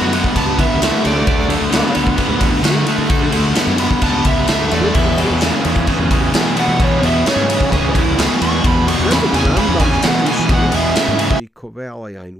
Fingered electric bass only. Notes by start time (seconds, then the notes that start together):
0.01 F#2
0.35 C#2
0.70 C#2
1.05 D2
1.27 D2
1.61 D2
1.96 D2
2.29 D2
2.63 D3
2.98 D3
3.32 D2
3.67 F#2
4.02 C#2
4.25 C#2
4.49 D2
4.72 E2
4.95 E2
5.30 E2
5.65 E2
5.99 E2
6.34 E3
6.68 E3
7.02 E2
7.36 G#2
7.73 C#2
8.07 C#2
8.41 E2
8.64 E2
9.00 E2
9.33 E2
9.68 E2
10.03 E3
10.39 E3
10.73 E2
11.08 G#2